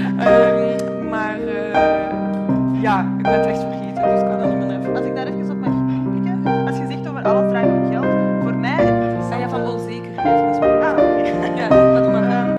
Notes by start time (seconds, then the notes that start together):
Already playing: C3 G3
0.26 A#3 G4 A#4 D#5
1.02 D#4
1.38 A#3
1.74 D#4 A#4 D#5 G5
2.12 G3
2.49 C3
2.88 G3
3.25 A#3 A#4 D#5 G5
3.97 F5
4.03 G3 G4 A#4 D#5
4.43 C3 D5
4.85 A#3 D#4 G4 C5
5.27 G3
5.66 C3
6.06 G3
6.45 C3 A#4 G5
7.24 G3 G4 D#5
7.63 C3 F4 D5
8.03 G3 D#4 C5
8.41 C3
8.78 A#2 F4 D5
9.15 F3
9.53 A#3
10.18 G5
10.25 D3 A#4 F5
10.61 A#3 G4 D#5
10.97 D4 F4 D5
11.33 F3
11.70 C3 G4 D#5
12.08 G3
12.45 D#4